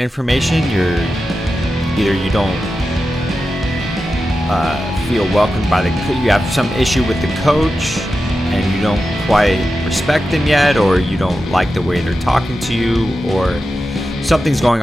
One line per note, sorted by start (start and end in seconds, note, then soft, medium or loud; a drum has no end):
0.30 0.61 E1 loud
0.30 0.62 E2 medium
0.30 0.63 B2 loud
0.30 0.63 E3 loud
0.30 kick loud
0.30 open hi-hat medium
0.47 1.00 F#5 loud
0.47 open hi-hat medium
0.62 0.94 F#1 medium
0.62 0.96 F#2 medium
0.62 0.96 C#3 medium
0.62 0.96 F#3 loud
0.62 snare loud
0.62 open hi-hat medium
0.80 open hi-hat medium
0.97 1.12 E1 medium
0.97 1.13 E2 medium
0.97 1.13 B2 medium
0.97 1.12 E3 loud
0.97 1.03 E5 medium
0.97 kick loud
0.97 open hi-hat medium
1.12 1.44 A1 medium
1.12 1.46 A2 medium
1.12 1.46 E3 medium
1.12 1.47 A3 loud
1.12 1.65 C#5 medium
1.12 open hi-hat medium
1.30 snare loud
1.30 open hi-hat medium
1.47 1.62 E1 loud
1.47 1.61 E2 loud
1.47 1.61 B2 loud
1.47 1.62 E3 medium
1.47 kick loud
1.47 crash loud
1.62 1.94 E1 loud
1.62 1.96 E2 medium
1.62 1.96 B2 medium
1.62 1.96 E3 loud
1.62 1.81 B4 loud
1.62 kick loud
1.80 2.13 C#5 medium
1.80 open hi-hat medium
1.96 2.28 F#1 loud
1.96 2.29 F#2 loud
1.96 2.30 C#3 loud
1.96 2.30 F#3 loud
1.96 snare loud
1.96 open hi-hat medium
2.13 2.44 B4 medium
2.13 open hi-hat medium
2.30 2.46 E1 medium
2.30 2.46 E2 medium
2.30 2.46 B2 loud
2.30 2.46 E3 loud
2.30 kick loud
2.30 open hi-hat medium
2.46 2.77 A1 medium
2.46 2.79 A2 medium
2.46 2.80 E3 medium
2.46 2.80 A3 medium
2.46 open hi-hat medium
2.63 snare loud
2.63 open hi-hat medium
2.79 2.95 E1 medium
2.79 2.94 E2 medium
2.79 2.95 B2 medium
2.79 2.95 E3 loud
2.79 2.98 C#5 medium
2.79 kick loud
2.79 crash loud
2.96 3.27 E1 loud
2.96 3.28 E2 medium
2.96 3.29 B2 loud
2.96 3.29 E3 loud
2.96 3.32 B4 loud
2.96 kick loud
3.13 open hi-hat medium
3.29 3.60 F#1 loud
3.29 3.62 F#2 loud
3.29 3.62 C#3 loud
3.29 3.63 F#3 loud
3.29 3.48 D#5 medium
3.29 snare loud
3.29 open hi-hat medium
3.47 3.97 E5 medium
3.47 open hi-hat medium
3.63 3.78 E1 medium
3.63 3.79 E2 medium
3.63 3.79 B2 medium
3.63 3.79 E3 loud
3.63 kick loud
3.63 open hi-hat medium
3.78 4.10 A1 medium
3.78 4.12 A2 medium
3.78 4.13 E3 medium
3.78 4.13 A3 medium
3.78 open hi-hat medium
3.97 4.31 F#5 loud
3.97 snare loud
3.97 open hi-hat medium
4.13 4.28 E1 medium
4.13 4.29 E2 medium
4.13 4.29 B2 medium
4.13 4.30 E3 loud
4.13 kick loud
4.13 open hi-hat medium
4.30 4.61 E1 medium
4.30 4.63 E2 loud
4.30 4.63 B2 loud
4.30 4.63 E3 loud
4.30 4.93 G#5 loud
4.30 kick loud
4.30 open hi-hat medium
4.47 open hi-hat medium
4.63 4.94 F#1 medium
4.63 4.96 F#2 loud
4.63 4.96 C#3 loud
4.63 4.97 F#3 medium
4.63 snare loud
4.63 open hi-hat medium
4.79 open hi-hat medium
4.96 5.12 E1 medium
4.96 5.13 E2 loud
4.96 5.13 B2 loud
4.96 5.13 E3 loud
4.96 kick loud
4.96 open hi-hat medium
5.14 5.29 A1 medium
5.14 5.29 A2 loud
5.14 5.30 E3 medium
5.14 5.30 A3 medium
5.14 5.30 E5 medium
5.14 open hi-hat medium
5.30 5.61 F#1 medium
5.30 5.63 F#2 loud
5.30 5.63 C#3 medium
5.30 5.64 F#3 loud
5.30 5.64 F#5 loud
5.30 snare medium
5.47 floor tom medium
5.64 5.94 E1 loud
5.64 5.96 E2 loud
5.64 5.97 B2 loud
5.64 5.97 E3 loud
5.64 6.13 G#5 loud
5.64 kick loud
5.64 crash loud
5.64 splash medium
5.81 open hi-hat medium
5.97 6.28 F#1 medium
5.97 6.30 F#2 loud
5.97 6.30 C#3 loud
5.97 6.31 F#3 loud
5.97 snare loud
5.97 open hi-hat medium
6.13 6.29 A5 loud
6.13 open hi-hat medium
6.30 6.45 E1 medium
6.30 6.46 E2 medium
6.30 6.46 B2 loud
6.30 6.46 E3 loud
6.30 6.81 G#5 loud
6.30 kick loud
6.30 open hi-hat medium
6.47 6.77 A1 medium
6.47 6.79 A2 medium
6.47 6.80 E3 medium
6.47 6.80 A3 loud
6.47 open hi-hat medium
6.63 snare loud
6.63 open hi-hat medium
6.80 6.95 E1 medium
6.80 6.95 E2 medium
6.80 6.96 B2 loud
6.80 6.97 E3 medium
6.80 6.95 F#5 medium
6.80 kick loud
6.80 open hi-hat medium
6.96 7.27 E1 loud
6.96 7.29 E2 medium
6.96 7.30 B2 medium
6.96 7.30 E3 loud
6.96 8.09 E5 loud
6.96 kick loud
6.96 open hi-hat medium
7.13 open hi-hat medium
7.29 7.61 F#1 medium
7.29 7.62 F#2 loud
7.29 7.63 C#3 medium
7.29 7.63 F#3 loud
7.29 snare loud
7.29 open hi-hat medium
7.46 open hi-hat medium
7.63 7.78 E1 medium
7.63 7.79 E2 medium
7.63 7.79 B2 medium
7.63 7.78 E3 loud
7.63 kick loud
7.63 open hi-hat medium
7.79 8.10 A1 medium
7.79 8.12 A2 medium
7.79 8.12 E3 loud
7.79 8.13 A3 medium
7.79 open hi-hat medium
7.96 snare loud
7.96 open hi-hat medium
8.12 8.28 E1 loud
8.12 8.28 E2 medium
8.12 8.28 B2 medium
8.12 8.29 E3 loud
8.12 kick loud
8.12 crash loud
8.29 8.60 E1 loud
8.29 8.61 E2 medium
8.29 8.62 B2 medium
8.29 8.63 E3 loud
8.29 kick loud
8.46 8.98 F#5 loud
8.46 open hi-hat medium
8.61 8.93 F#1 loud
8.61 8.94 F#2 loud
8.61 8.95 C#3 medium
8.61 8.96 F#3 loud
8.61 snare loud
8.61 open hi-hat medium
8.80 open hi-hat medium
8.95 9.12 E1 medium
8.95 9.12 E2 loud
8.95 9.10 B2 loud
8.95 9.10 E3 loud
8.95 9.28 E5 medium
8.95 kick loud
8.95 open hi-hat medium
9.11 9.43 A1 loud
9.11 9.45 A2 medium
9.11 9.45 E3 loud
9.11 9.45 A3 loud
9.11 open hi-hat medium
9.30 10.60 E5 medium
9.30 snare loud
9.30 open hi-hat medium
9.45 9.62 E1 medium
9.45 9.60 E2 medium
9.45 9.61 B2 medium
9.45 9.62 E3 loud
9.45 kick loud
9.45 crash medium
9.61 9.94 E1 loud
9.61 9.95 E2 medium
9.61 9.96 B2 loud
9.61 9.97 E3 loud
9.61 kick loud
9.80 open hi-hat medium
9.95 10.27 F#1 medium
9.95 10.28 F#2 loud
9.95 10.29 C#3 medium
9.95 10.29 F#3 loud
9.95 snare loud
9.95 open hi-hat medium
10.13 open hi-hat medium
10.29 10.45 E1 medium
10.29 10.45 E2 loud
10.29 10.45 B2 loud
10.29 10.45 E3 loud
10.29 snare medium
10.46 10.61 A1 medium
10.46 10.64 A2 loud
10.46 10.64 E3 medium
10.46 10.62 A3 loud
10.46 kick loud
10.61 10.93 F#1 medium
10.61 10.94 F#2 loud
10.61 10.95 C#3 loud
10.61 10.95 F#3 loud
10.61 snare loud
10.80 snare medium
10.95 11.09 E1 medium
10.95 11.28 E2 medium
10.95 11.29 B2 loud
10.95 11.29 E3 medium
10.95 kick loud
10.95 open hi-hat medium
11.12 11.25 E1 medium
11.29 11.42 E1 medium
11.29 11.46 E2 medium
11.29 11.45 B2 medium
11.29 11.45 E3 medium
11.29 snare loud
11.29 open hi-hat soft
11.46 11.59 E1 medium
11.46 11.61 E2 medium
11.46 11.62 B2 medium
11.46 11.62 E3 loud
11.62 11.75 E1 medium
11.62 11.94 E2 loud
11.62 11.94 B2 medium
11.62 11.95 E3 medium
11.62 kick medium
11.62 open hi-hat medium
11.79 11.92 E1 medium
11.95 12.09 E1 medium
11.95 12.12 E2 medium
11.95 12.11 B2 medium
11.95 12.10 E3 medium
11.95 snare loud
11.95 open hi-hat medium
12.11 12.25 E1 medium
12.11 12.28 E2 medium
12.11 12.28 B2 medium
12.11 12.27 E3 medium
12.11 kick medium
12.29 12.42 B1 loud
12.29 12.62 B2 loud
12.29 12.62 F#3 loud
12.29 12.62 B3 loud
12.29 kick loud
12.29 open hi-hat medium
12.45 12.58 B1 medium
12.62 12.75 B1 medium
12.62 12.78 B2 medium
12.62 12.78 F#3 medium
12.62 12.77 B3 medium
12.62 snare loud
12.62 open hi-hat medium
12.78 12.91 B1 medium
12.78 12.94 B2 medium
12.78 12.95 F#3 loud
12.78 12.96 B3 loud
12.95 13.08 B1 medium
12.95 13.28 B2 medium
12.95 13.28 F#3 medium
12.95 13.29 B3 loud
12.95 kick loud
12.95 open hi-hat medium
13.11 13.24 B1 medium
13.27 13.40 B1 medium
13.27 13.45 B2 medium
13.27 13.45 F#3 medium
13.27 13.45 B3 medium
13.27 snare loud
13.27 open hi-hat medium
13.45 13.58 C#2 medium
13.45 13.62 C#3 medium
13.45 13.61 G#3 loud
13.45 13.60 C#4 loud
13.45 kick loud
13.61 13.74 C#2 loud
13.61 13.96 C#3 medium
13.61 13.95 G#3 medium
13.61 13.94 C#4 loud
13.61 open hi-hat medium
13.78 13.91 C#2 medium
13.94 14.07 C#2 medium
13.94 14.11 C#3 medium
13.94 14.12 G#3 medium
13.94 14.12 C#4 medium
13.94 snare medium
13.94 open hi-hat soft
14.12 14.25 C#2 medium
14.12 14.29 C#3 medium
14.12 14.28 G#3 medium
14.12 14.27 C#4 loud
14.28 14.41 C#2 medium
14.28 14.62 C#3 medium
14.28 14.62 G#3 medium
14.28 14.62 C#4 medium
14.28 kick loud
14.28 open hi-hat soft
14.45 14.58 C#2 medium
14.60 14.68 C#2 medium
14.60 14.68 C#3 medium
14.60 14.68 G#3 medium
14.60 14.68 C#4 medium
14.60 snare loud
14.60 open hi-hat medium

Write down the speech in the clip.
information. You're either you don't uh, feel welcomed by the you have some issue with the coach and you don't quite respect them yet, or you don't like the way they're talking to you, or something's going